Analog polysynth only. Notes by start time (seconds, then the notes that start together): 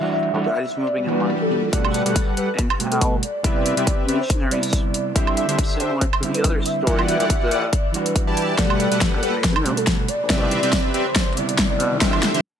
1.73 G3 G4 A4 B4 F#5
2.06 G3 G4 A4 B4 F#5
2.37 G3 G4 A4 B4 F#5
3.44 C4 G4 B4 D5 E5
3.77 C4 G4 B4 D5 E5
4.08 C4 G4 B4 D5 E5
5.16 D3 D4 G4 C5 E5
5.49 D3 D4 G4 C5 E5
5.80 D3 D4 G4 C5 E5
6.87 E3 E4 G4 D5 F#5
7.20 E3 E4 G4 D5 F#5
7.51 E3 E4 G4 D5 F#5
8.27 E3 E4 G4 D5 A5
8.59 G3 G4 A4 B4 F#5
8.92 G3 G4 A4 B4 F#5
9.23 G3 G4 A4 B4 F#5
10.30 C4 G4 B4 D5 E5
10.63 C4 G4 B4 D5 E5
10.94 C4 G4 B4 D5 E5
12.01 D3 D4 G4 C5 E5
12.34 D3 D4 G4 C5 E5